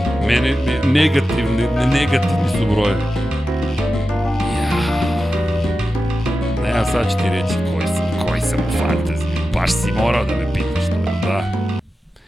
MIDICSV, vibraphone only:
0, 0, Header, 1, 2, 480
1, 0, Start_track
1, 0, Tempo, 310398
1, 563, Time_signature, 4, 2, 24, 8
1, 18240, End_track
2, 0, Start_track
2, 0, Title_t, "Vibraphone"
2, 0, Program_c, 0, 11
2, 0, Note_on_c, 0, 77, 97
2, 346, Note_off_c, 0, 77, 0
2, 358, Note_on_c, 0, 73, 86
2, 1238, Note_off_c, 0, 73, 0
2, 2265, Note_on_c, 0, 76, 99
2, 2478, Note_off_c, 0, 76, 0
2, 2501, Note_on_c, 0, 75, 91
2, 2739, Note_off_c, 0, 75, 0
2, 2747, Note_on_c, 0, 78, 108
2, 3182, Note_off_c, 0, 78, 0
2, 3227, Note_on_c, 0, 77, 99
2, 3705, Note_on_c, 0, 75, 82
2, 3709, Note_off_c, 0, 77, 0
2, 3939, Note_on_c, 0, 73, 89
2, 3941, Note_off_c, 0, 75, 0
2, 4425, Note_off_c, 0, 73, 0
2, 4432, Note_on_c, 0, 76, 84
2, 5316, Note_off_c, 0, 76, 0
2, 5865, Note_on_c, 0, 74, 91
2, 6090, Note_on_c, 0, 76, 80
2, 6101, Note_off_c, 0, 74, 0
2, 6333, Note_off_c, 0, 76, 0
2, 6340, Note_on_c, 0, 77, 87
2, 6555, Note_off_c, 0, 77, 0
2, 6572, Note_on_c, 0, 79, 92
2, 7292, Note_on_c, 0, 80, 104
2, 7309, Note_off_c, 0, 79, 0
2, 7398, Note_off_c, 0, 80, 0
2, 7539, Note_on_c, 0, 77, 97
2, 7977, Note_off_c, 0, 77, 0
2, 8030, Note_on_c, 0, 74, 82
2, 8914, Note_off_c, 0, 74, 0
2, 9938, Note_on_c, 0, 76, 106
2, 10176, Note_off_c, 0, 76, 0
2, 10180, Note_on_c, 0, 75, 98
2, 10412, Note_on_c, 0, 78, 115
2, 10417, Note_off_c, 0, 75, 0
2, 10853, Note_off_c, 0, 78, 0
2, 10890, Note_on_c, 0, 77, 105
2, 11331, Note_off_c, 0, 77, 0
2, 11381, Note_on_c, 0, 75, 85
2, 11617, Note_off_c, 0, 75, 0
2, 11620, Note_on_c, 0, 73, 87
2, 12057, Note_off_c, 0, 73, 0
2, 12097, Note_on_c, 0, 75, 80
2, 12986, Note_off_c, 0, 75, 0
2, 18240, End_track
0, 0, End_of_file